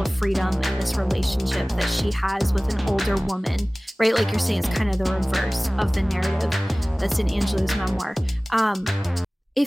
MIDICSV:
0, 0, Header, 1, 3, 480
1, 0, Start_track
1, 0, Tempo, 588235
1, 45, Time_signature, 4, 2, 24, 8
1, 7545, End_track
2, 0, Start_track
2, 0, Title_t, "Analog synth bass"
2, 0, Program_c, 0, 38
2, 281, Note_on_c, 0, 36, 95
2, 608, Note_off_c, 0, 36, 0
2, 608, Note_on_c, 0, 35, 95
2, 747, Note_off_c, 0, 35, 0
2, 762, Note_on_c, 0, 36, 96
2, 987, Note_off_c, 0, 36, 0
2, 1002, Note_on_c, 0, 36, 98
2, 1360, Note_off_c, 0, 36, 0
2, 1384, Note_on_c, 0, 34, 96
2, 1709, Note_off_c, 0, 34, 0
2, 1966, Note_on_c, 0, 36, 96
2, 2189, Note_off_c, 0, 36, 0
2, 2203, Note_on_c, 0, 36, 95
2, 2668, Note_off_c, 0, 36, 0
2, 3408, Note_on_c, 0, 43, 94
2, 3523, Note_off_c, 0, 43, 0
2, 3545, Note_on_c, 0, 41, 95
2, 3762, Note_off_c, 0, 41, 0
2, 3786, Note_on_c, 0, 34, 98
2, 3869, Note_off_c, 0, 34, 0
2, 4126, Note_on_c, 0, 36, 93
2, 4453, Note_off_c, 0, 36, 0
2, 4453, Note_on_c, 0, 35, 93
2, 4589, Note_off_c, 0, 35, 0
2, 4606, Note_on_c, 0, 36, 97
2, 4829, Note_off_c, 0, 36, 0
2, 4845, Note_on_c, 0, 39, 99
2, 5309, Note_off_c, 0, 39, 0
2, 5323, Note_on_c, 0, 43, 97
2, 5441, Note_off_c, 0, 43, 0
2, 5465, Note_on_c, 0, 39, 97
2, 5682, Note_off_c, 0, 39, 0
2, 5701, Note_on_c, 0, 34, 99
2, 5787, Note_off_c, 0, 34, 0
2, 5807, Note_on_c, 0, 36, 97
2, 6030, Note_off_c, 0, 36, 0
2, 6043, Note_on_c, 0, 36, 96
2, 6369, Note_off_c, 0, 36, 0
2, 6369, Note_on_c, 0, 35, 96
2, 6508, Note_off_c, 0, 35, 0
2, 7241, Note_on_c, 0, 43, 96
2, 7360, Note_off_c, 0, 43, 0
2, 7381, Note_on_c, 0, 41, 97
2, 7545, Note_off_c, 0, 41, 0
2, 7545, End_track
3, 0, Start_track
3, 0, Title_t, "Drums"
3, 44, Note_on_c, 9, 36, 125
3, 45, Note_on_c, 9, 42, 78
3, 45, Note_on_c, 9, 82, 43
3, 126, Note_off_c, 9, 36, 0
3, 127, Note_off_c, 9, 42, 0
3, 127, Note_off_c, 9, 82, 0
3, 185, Note_on_c, 9, 42, 51
3, 185, Note_on_c, 9, 82, 9
3, 251, Note_off_c, 9, 82, 0
3, 251, Note_on_c, 9, 82, 13
3, 267, Note_off_c, 9, 42, 0
3, 286, Note_off_c, 9, 82, 0
3, 286, Note_on_c, 9, 38, 52
3, 286, Note_on_c, 9, 82, 75
3, 368, Note_off_c, 9, 38, 0
3, 368, Note_off_c, 9, 82, 0
3, 426, Note_on_c, 9, 42, 38
3, 426, Note_on_c, 9, 82, 31
3, 508, Note_off_c, 9, 42, 0
3, 508, Note_off_c, 9, 82, 0
3, 526, Note_on_c, 9, 38, 36
3, 526, Note_on_c, 9, 39, 126
3, 526, Note_on_c, 9, 42, 81
3, 526, Note_on_c, 9, 82, 42
3, 608, Note_off_c, 9, 38, 0
3, 608, Note_off_c, 9, 39, 0
3, 608, Note_off_c, 9, 42, 0
3, 608, Note_off_c, 9, 82, 0
3, 665, Note_on_c, 9, 42, 54
3, 665, Note_on_c, 9, 82, 22
3, 746, Note_off_c, 9, 42, 0
3, 746, Note_off_c, 9, 82, 0
3, 764, Note_on_c, 9, 82, 74
3, 846, Note_off_c, 9, 82, 0
3, 903, Note_on_c, 9, 42, 37
3, 903, Note_on_c, 9, 82, 30
3, 905, Note_on_c, 9, 36, 113
3, 985, Note_off_c, 9, 42, 0
3, 985, Note_off_c, 9, 82, 0
3, 986, Note_off_c, 9, 36, 0
3, 1003, Note_on_c, 9, 42, 78
3, 1003, Note_on_c, 9, 82, 41
3, 1084, Note_off_c, 9, 42, 0
3, 1084, Note_off_c, 9, 82, 0
3, 1142, Note_on_c, 9, 42, 53
3, 1142, Note_on_c, 9, 82, 21
3, 1223, Note_off_c, 9, 42, 0
3, 1223, Note_off_c, 9, 82, 0
3, 1244, Note_on_c, 9, 39, 67
3, 1244, Note_on_c, 9, 82, 74
3, 1326, Note_off_c, 9, 39, 0
3, 1326, Note_off_c, 9, 82, 0
3, 1384, Note_on_c, 9, 42, 38
3, 1384, Note_on_c, 9, 82, 32
3, 1465, Note_off_c, 9, 42, 0
3, 1465, Note_off_c, 9, 82, 0
3, 1487, Note_on_c, 9, 39, 126
3, 1487, Note_on_c, 9, 42, 83
3, 1487, Note_on_c, 9, 82, 42
3, 1569, Note_off_c, 9, 39, 0
3, 1569, Note_off_c, 9, 42, 0
3, 1569, Note_off_c, 9, 82, 0
3, 1625, Note_on_c, 9, 36, 111
3, 1625, Note_on_c, 9, 38, 38
3, 1625, Note_on_c, 9, 42, 52
3, 1625, Note_on_c, 9, 82, 21
3, 1706, Note_off_c, 9, 38, 0
3, 1706, Note_off_c, 9, 42, 0
3, 1706, Note_off_c, 9, 82, 0
3, 1707, Note_off_c, 9, 36, 0
3, 1725, Note_on_c, 9, 82, 75
3, 1807, Note_off_c, 9, 82, 0
3, 1866, Note_on_c, 9, 82, 31
3, 1948, Note_off_c, 9, 82, 0
3, 1963, Note_on_c, 9, 42, 76
3, 1963, Note_on_c, 9, 82, 42
3, 1967, Note_on_c, 9, 36, 117
3, 2045, Note_off_c, 9, 42, 0
3, 2045, Note_off_c, 9, 82, 0
3, 2048, Note_off_c, 9, 36, 0
3, 2104, Note_on_c, 9, 42, 51
3, 2104, Note_on_c, 9, 82, 20
3, 2154, Note_off_c, 9, 82, 0
3, 2154, Note_on_c, 9, 82, 17
3, 2186, Note_off_c, 9, 42, 0
3, 2206, Note_off_c, 9, 82, 0
3, 2206, Note_on_c, 9, 82, 76
3, 2276, Note_off_c, 9, 82, 0
3, 2276, Note_on_c, 9, 38, 52
3, 2276, Note_on_c, 9, 82, 12
3, 2346, Note_off_c, 9, 82, 0
3, 2346, Note_on_c, 9, 36, 64
3, 2346, Note_on_c, 9, 42, 36
3, 2346, Note_on_c, 9, 82, 33
3, 2357, Note_off_c, 9, 38, 0
3, 2428, Note_off_c, 9, 36, 0
3, 2428, Note_off_c, 9, 42, 0
3, 2428, Note_off_c, 9, 82, 0
3, 2446, Note_on_c, 9, 38, 37
3, 2446, Note_on_c, 9, 39, 125
3, 2446, Note_on_c, 9, 42, 77
3, 2446, Note_on_c, 9, 82, 43
3, 2528, Note_off_c, 9, 38, 0
3, 2528, Note_off_c, 9, 39, 0
3, 2528, Note_off_c, 9, 42, 0
3, 2528, Note_off_c, 9, 82, 0
3, 2586, Note_on_c, 9, 42, 52
3, 2586, Note_on_c, 9, 82, 22
3, 2668, Note_off_c, 9, 42, 0
3, 2668, Note_off_c, 9, 82, 0
3, 2686, Note_on_c, 9, 82, 74
3, 2767, Note_off_c, 9, 82, 0
3, 2825, Note_on_c, 9, 42, 36
3, 2825, Note_on_c, 9, 82, 33
3, 2826, Note_on_c, 9, 36, 106
3, 2907, Note_off_c, 9, 42, 0
3, 2907, Note_off_c, 9, 82, 0
3, 2908, Note_off_c, 9, 36, 0
3, 2926, Note_on_c, 9, 42, 75
3, 2926, Note_on_c, 9, 82, 44
3, 3007, Note_off_c, 9, 42, 0
3, 3007, Note_off_c, 9, 82, 0
3, 3064, Note_on_c, 9, 42, 51
3, 3064, Note_on_c, 9, 82, 21
3, 3146, Note_off_c, 9, 42, 0
3, 3146, Note_off_c, 9, 82, 0
3, 3165, Note_on_c, 9, 82, 79
3, 3247, Note_off_c, 9, 82, 0
3, 3305, Note_on_c, 9, 42, 37
3, 3305, Note_on_c, 9, 82, 34
3, 3386, Note_off_c, 9, 42, 0
3, 3386, Note_off_c, 9, 82, 0
3, 3404, Note_on_c, 9, 39, 124
3, 3404, Note_on_c, 9, 42, 82
3, 3486, Note_off_c, 9, 39, 0
3, 3486, Note_off_c, 9, 42, 0
3, 3543, Note_on_c, 9, 42, 51
3, 3543, Note_on_c, 9, 82, 22
3, 3625, Note_off_c, 9, 42, 0
3, 3625, Note_off_c, 9, 82, 0
3, 3643, Note_on_c, 9, 82, 79
3, 3725, Note_off_c, 9, 82, 0
3, 3783, Note_on_c, 9, 38, 52
3, 3783, Note_on_c, 9, 82, 32
3, 3864, Note_off_c, 9, 38, 0
3, 3864, Note_off_c, 9, 82, 0
3, 3884, Note_on_c, 9, 42, 77
3, 3884, Note_on_c, 9, 82, 44
3, 3887, Note_on_c, 9, 36, 117
3, 3965, Note_off_c, 9, 42, 0
3, 3965, Note_off_c, 9, 82, 0
3, 3969, Note_off_c, 9, 36, 0
3, 4023, Note_on_c, 9, 42, 50
3, 4023, Note_on_c, 9, 82, 22
3, 4105, Note_off_c, 9, 42, 0
3, 4105, Note_off_c, 9, 82, 0
3, 4125, Note_on_c, 9, 38, 53
3, 4125, Note_on_c, 9, 82, 80
3, 4207, Note_off_c, 9, 38, 0
3, 4207, Note_off_c, 9, 82, 0
3, 4264, Note_on_c, 9, 82, 35
3, 4345, Note_off_c, 9, 82, 0
3, 4363, Note_on_c, 9, 38, 37
3, 4363, Note_on_c, 9, 39, 116
3, 4363, Note_on_c, 9, 42, 77
3, 4363, Note_on_c, 9, 82, 45
3, 4445, Note_off_c, 9, 38, 0
3, 4445, Note_off_c, 9, 39, 0
3, 4445, Note_off_c, 9, 42, 0
3, 4445, Note_off_c, 9, 82, 0
3, 4503, Note_on_c, 9, 42, 52
3, 4503, Note_on_c, 9, 82, 23
3, 4584, Note_off_c, 9, 42, 0
3, 4584, Note_off_c, 9, 82, 0
3, 4605, Note_on_c, 9, 82, 78
3, 4686, Note_off_c, 9, 82, 0
3, 4746, Note_on_c, 9, 36, 102
3, 4828, Note_off_c, 9, 36, 0
3, 4846, Note_on_c, 9, 42, 77
3, 4846, Note_on_c, 9, 82, 45
3, 4928, Note_off_c, 9, 42, 0
3, 4928, Note_off_c, 9, 82, 0
3, 4985, Note_on_c, 9, 42, 52
3, 4985, Note_on_c, 9, 82, 22
3, 5066, Note_off_c, 9, 42, 0
3, 5066, Note_off_c, 9, 82, 0
3, 5089, Note_on_c, 9, 39, 63
3, 5089, Note_on_c, 9, 82, 80
3, 5170, Note_off_c, 9, 39, 0
3, 5170, Note_off_c, 9, 82, 0
3, 5228, Note_on_c, 9, 42, 37
3, 5228, Note_on_c, 9, 82, 35
3, 5310, Note_off_c, 9, 42, 0
3, 5310, Note_off_c, 9, 82, 0
3, 5329, Note_on_c, 9, 39, 119
3, 5329, Note_on_c, 9, 42, 79
3, 5329, Note_on_c, 9, 82, 46
3, 5410, Note_off_c, 9, 39, 0
3, 5410, Note_off_c, 9, 42, 0
3, 5410, Note_off_c, 9, 82, 0
3, 5465, Note_on_c, 9, 36, 101
3, 5467, Note_on_c, 9, 38, 41
3, 5467, Note_on_c, 9, 42, 53
3, 5467, Note_on_c, 9, 82, 23
3, 5547, Note_off_c, 9, 36, 0
3, 5549, Note_off_c, 9, 38, 0
3, 5549, Note_off_c, 9, 42, 0
3, 5549, Note_off_c, 9, 82, 0
3, 5567, Note_on_c, 9, 82, 79
3, 5648, Note_off_c, 9, 82, 0
3, 5707, Note_on_c, 9, 82, 34
3, 5788, Note_off_c, 9, 82, 0
3, 5806, Note_on_c, 9, 36, 114
3, 5807, Note_on_c, 9, 42, 79
3, 5807, Note_on_c, 9, 82, 45
3, 5887, Note_off_c, 9, 36, 0
3, 5888, Note_off_c, 9, 42, 0
3, 5888, Note_off_c, 9, 82, 0
3, 5948, Note_on_c, 9, 42, 53
3, 5948, Note_on_c, 9, 82, 23
3, 6030, Note_off_c, 9, 42, 0
3, 6030, Note_off_c, 9, 82, 0
3, 6048, Note_on_c, 9, 38, 56
3, 6048, Note_on_c, 9, 82, 79
3, 6129, Note_off_c, 9, 38, 0
3, 6129, Note_off_c, 9, 82, 0
3, 6184, Note_on_c, 9, 42, 37
3, 6184, Note_on_c, 9, 82, 34
3, 6185, Note_on_c, 9, 36, 62
3, 6266, Note_off_c, 9, 42, 0
3, 6266, Note_off_c, 9, 82, 0
3, 6267, Note_off_c, 9, 36, 0
3, 6284, Note_on_c, 9, 38, 38
3, 6284, Note_on_c, 9, 39, 115
3, 6284, Note_on_c, 9, 42, 78
3, 6284, Note_on_c, 9, 82, 46
3, 6365, Note_off_c, 9, 38, 0
3, 6365, Note_off_c, 9, 39, 0
3, 6365, Note_off_c, 9, 42, 0
3, 6365, Note_off_c, 9, 82, 0
3, 6425, Note_on_c, 9, 42, 54
3, 6425, Note_on_c, 9, 82, 24
3, 6506, Note_off_c, 9, 42, 0
3, 6506, Note_off_c, 9, 82, 0
3, 6525, Note_on_c, 9, 82, 79
3, 6607, Note_off_c, 9, 82, 0
3, 6663, Note_on_c, 9, 42, 36
3, 6663, Note_on_c, 9, 82, 34
3, 6665, Note_on_c, 9, 36, 105
3, 6744, Note_off_c, 9, 42, 0
3, 6744, Note_off_c, 9, 82, 0
3, 6746, Note_off_c, 9, 36, 0
3, 6763, Note_on_c, 9, 42, 77
3, 6763, Note_on_c, 9, 82, 44
3, 6845, Note_off_c, 9, 42, 0
3, 6845, Note_off_c, 9, 82, 0
3, 6903, Note_on_c, 9, 42, 53
3, 6903, Note_on_c, 9, 82, 22
3, 6984, Note_off_c, 9, 42, 0
3, 6984, Note_off_c, 9, 82, 0
3, 7002, Note_on_c, 9, 82, 83
3, 7084, Note_off_c, 9, 82, 0
3, 7140, Note_on_c, 9, 42, 39
3, 7140, Note_on_c, 9, 82, 35
3, 7222, Note_off_c, 9, 42, 0
3, 7222, Note_off_c, 9, 82, 0
3, 7241, Note_on_c, 9, 39, 116
3, 7241, Note_on_c, 9, 42, 81
3, 7241, Note_on_c, 9, 82, 46
3, 7323, Note_off_c, 9, 39, 0
3, 7323, Note_off_c, 9, 42, 0
3, 7323, Note_off_c, 9, 82, 0
3, 7381, Note_on_c, 9, 42, 52
3, 7381, Note_on_c, 9, 82, 23
3, 7462, Note_off_c, 9, 42, 0
3, 7462, Note_off_c, 9, 82, 0
3, 7481, Note_on_c, 9, 82, 81
3, 7545, Note_off_c, 9, 82, 0
3, 7545, End_track
0, 0, End_of_file